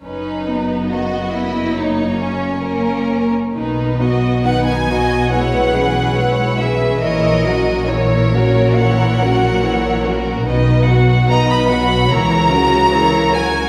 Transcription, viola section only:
X:1
M:4/4
L:1/8
Q:1/4=70
K:B
V:1 name="Viola section"
C B,3 A,2 A,2 | [D,D] [F,B,] [D,D] [F,B,] [G,E] [E,C] [G,E] [E,C] | [E,E] [F,C] [E,E] [F,C] [E,E] [F,C] [E,E] [F,C] | [D,D] [F,B,] [D,D] [F,B,] [E,E] [F,C] [E,E] [F,C] |]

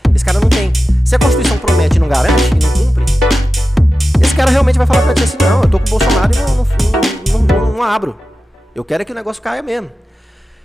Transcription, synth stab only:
X:1
M:4/4
L:1/16
Q:"Swing 16ths" 1/4=129
K:Bm
V:1 name="Synth stab"
z8 z2 [DFAB] z3 [DFAB] z | z3 [DFAB] z6 z [DFAB] z4 | z8 z2 [DFAc] z3 [DFAc] z | z3 [EFG^A] z6 z [EFGA] z4 |
[DFAB]2 z12 z2 |]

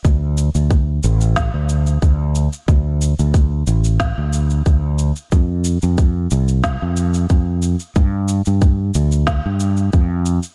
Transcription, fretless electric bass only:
X:1
M:4/4
L:1/16
Q:1/4=91
K:Dm
V:1 name="Fretless electric bass" clef=bass
D,,3 D,,3 A,,,3 D,,3 D,,3 z | D,,3 D,,3 A,,,3 D,,3 D,,3 z | F,,3 F,,3 C,,3 F,,3 F,,3 z | G,,3 G,,3 D,,3 G,,3 F,,3 z |]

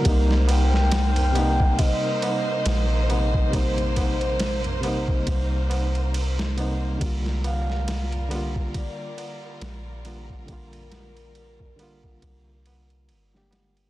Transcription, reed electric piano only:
X:1
M:4/4
L:1/16
Q:"Swing 16ths" 1/4=69
K:Cm
V:1 name="Reed electric piano" clef=bass
[C,G,B,E]6 [C,G,B,E]8 [C,G,B,E]2 | [C,G,B,E]6 [C,G,B,E]8 [C,G,B,E]2 | [D,G,B,F]6 [D,G,B,F]8 [D,G,B,F]2 | [D,G,B,F]6 [D,G,B,F]6- [D,G,B,F] [D,G,B,G]3 |]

